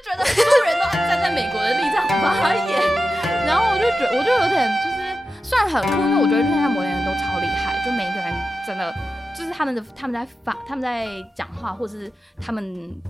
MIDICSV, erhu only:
0, 0, Header, 1, 2, 480
1, 0, Start_track
1, 0, Tempo, 576923
1, 790, Time_signature, 2, 2, 24, 8
1, 3194, Tempo, 617920
1, 3674, Tempo, 688863
1, 4154, Tempo, 789474
1, 4634, Tempo, 834492
1, 8480, End_track
2, 0, Start_track
2, 0, Title_t, "Erhu"
2, 0, Program_c, 0, 110
2, 323, Note_on_c, 0, 74, 79
2, 538, Note_off_c, 0, 74, 0
2, 557, Note_on_c, 0, 77, 69
2, 778, Note_off_c, 0, 77, 0
2, 798, Note_on_c, 0, 77, 63
2, 1039, Note_on_c, 0, 79, 67
2, 1052, Note_off_c, 0, 77, 0
2, 1270, Note_off_c, 0, 79, 0
2, 1275, Note_on_c, 0, 79, 82
2, 1515, Note_on_c, 0, 81, 77
2, 1528, Note_off_c, 0, 79, 0
2, 1763, Note_on_c, 0, 79, 73
2, 1776, Note_off_c, 0, 81, 0
2, 2008, Note_on_c, 0, 77, 66
2, 2021, Note_off_c, 0, 79, 0
2, 2224, Note_off_c, 0, 77, 0
2, 2229, Note_on_c, 0, 74, 79
2, 2466, Note_on_c, 0, 77, 69
2, 2479, Note_off_c, 0, 74, 0
2, 2708, Note_off_c, 0, 77, 0
2, 2711, Note_on_c, 0, 77, 73
2, 2933, Note_on_c, 0, 79, 77
2, 2945, Note_off_c, 0, 77, 0
2, 3182, Note_on_c, 0, 77, 76
2, 3194, Note_off_c, 0, 79, 0
2, 3417, Note_on_c, 0, 79, 75
2, 3429, Note_off_c, 0, 77, 0
2, 4150, Note_off_c, 0, 79, 0
2, 4629, Note_on_c, 0, 79, 66
2, 6673, Note_off_c, 0, 79, 0
2, 8480, End_track
0, 0, End_of_file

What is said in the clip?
觉得所有人都还站在美国的立场发言，然后我就觉得我就有点就是算很酷，因为我觉得就参加摩联人都超厉害，就每一个人真的就是他们的他们在发他们在讲话，或是他们